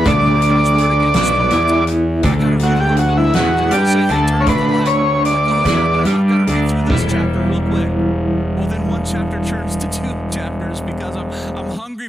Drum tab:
CC |------|------|------|x-----|
HH |xxxxxx|xxxxxx|xxxxxx|------|
SD |---o--|---o--|---o--|------|
BD |o-----|o-----|o--o--|o-----|

CC |------|
HH |------|
SD |------|
BD |------|